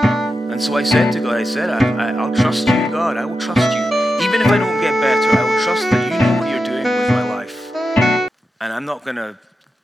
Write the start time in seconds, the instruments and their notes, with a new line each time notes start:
Already playing: tenor saxophone D4
0.03 cello B2, tonewheel organ A3 D4 F#4 B4
0.91 cello B2, clean electric guitar B2 F#3 A3 D4
1.80 cello B2
2.38 cello B2
2.67 cello B2, clean electric guitar B2 F#3 A3 D4
3.56 cello B2, tonewheel organ A3 D4 F#4 B4
3.61 tenor saxophone E5
3.91 tenor saxophone D5
4.20 tenor saxophone B4
4.44 cello B2, clean electric guitar B2 F#3 A3 D4
4.49 tenor saxophone A4
5.33 cello B2
5.81 tenor saxophone F#4
5.92 cello B2
6.11 tenor saxophone E4
6.19 cello B2, clean electric guitar B2 F#3 A3 D4
6.41 tenor saxophone E4
6.84 tenor saxophone B3
7.09 cello B2, tonewheel organ D4 F#4 A4 B4
7.74 tenor saxophone E4
7.96 cello B2, clean electric guitar B2 F#3 A3 D4
8.01 tenor saxophone F#4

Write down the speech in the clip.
And so I said to God, I said, I, will trust you, God. I will trust you. Even if I don't get better, I will trust that you know what you're doing with my life. And I'm not going to